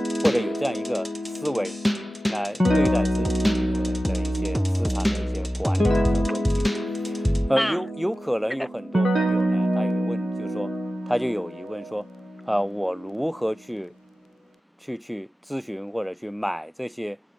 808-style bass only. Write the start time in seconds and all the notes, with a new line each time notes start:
2.65 B1
2.85 B1
3.25 B1
4.05 B1
4.35 A#1
4.45 B1
4.55 F#2
4.85 B1
5.65 F#2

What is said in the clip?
或者有这样一个思维来对待自己呃的一些资产的一些管理的问题。呃，有有可能有很多朋友呢，他有问，就说他就有疑问说，啊、我如何去去去咨询或者去买这些